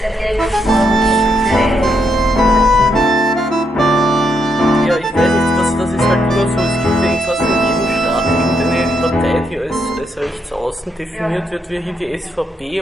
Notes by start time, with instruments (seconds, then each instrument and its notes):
0.38 bandoneon E4 E5
0.53 bandoneon G#4 G#5
0.64 grand piano A1 A2 E3 A3 C4, bandoneon A4
0.68 grand piano A4, bandoneon A5
1.49 grand piano E1 E2 E3 A3 C4, bandoneon B4
1.53 grand piano A4, bandoneon B5
1.82 bandoneon C5 C6
2.35 grand piano A1 A2 E3 A3 C4 A4, bandoneon B4 B5
2.71 grand piano B1
2.78 grand piano C2
2.85 grand piano C#2
2.90 grand piano D2 D3 A3 C4 F4
2.95 bandoneon A4 A5
3.36 bandoneon F4 F5
3.51 bandoneon E4 E5
3.74 grand piano A1 A2 D3 A3 C4
3.78 bandoneon D4 D5, grand piano F4
4.58 grand piano D2 D3 A3 C4 F4
4.90 bandoneon F4 F5
5.03 bandoneon A4 A5
5.14 grand piano E2 E3 G#3 B3 G#4, bandoneon B4 B5
5.97 grand piano B1 B2 E3 G#3 B3 G#4
6.01 bandoneon C5 C6
6.30 bandoneon D5 D6
6.57 bandoneon E5 E6
6.84 grand piano E2 E3 G#3 B3 G#4
7.38 grand piano A1 A2 E3 B3 C4 A4
8.23 grand piano E1 E2 E3 B3 C4
8.27 grand piano A4
9.11 grand piano E2 E3 B3 D4 G#4
9.69 grand piano A1 B3 C4 A4, bandoneon C6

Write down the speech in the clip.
Ergebnis von der EU, oder? Ja, ich weiß nicht, was, das ist halt immer so, es gibt ja fast in jedem Staat irgendeine Partei, die als, als rechtsaußen definiert ja. wird, wie hier die SVP